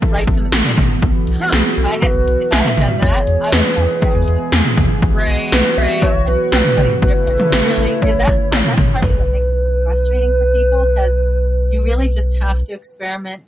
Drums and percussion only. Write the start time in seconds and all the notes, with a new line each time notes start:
0.02 kick, closed hi-hat
0.27 kick, closed hi-hat
0.52 snare, closed hi-hat
0.65 mid tom
0.77 kick, closed hi-hat, mid tom
1.02 kick, closed hi-hat
1.27 closed hi-hat
1.52 snare, closed hi-hat
1.78 closed hi-hat
2.02 kick, closed hi-hat
2.28 closed hi-hat
2.52 snare, closed hi-hat
2.65 mid tom
2.77 closed hi-hat, mid tom
3.02 kick, closed hi-hat
3.27 closed hi-hat
3.52 snare, closed hi-hat
3.78 closed hi-hat
4.02 kick, closed hi-hat
4.28 closed hi-hat
4.52 snare, closed hi-hat
4.65 mid tom
4.77 kick, closed hi-hat, mid tom
5.02 kick, closed hi-hat
5.27 closed hi-hat
5.52 snare, closed hi-hat
5.78 closed hi-hat
6.02 kick, closed hi-hat
6.28 closed hi-hat
6.52 snare, closed hi-hat
6.65 mid tom
6.77 closed hi-hat, mid tom
7.02 kick, closed hi-hat
7.27 closed hi-hat
7.40 mid tom
7.52 snare, closed hi-hat
7.78 closed hi-hat
8.02 kick, closed hi-hat
8.27 kick, closed hi-hat
8.52 snare, closed hi-hat
8.65 mid tom
8.77 kick, closed hi-hat, mid tom
9.02 kick, floor tom, open hi-hat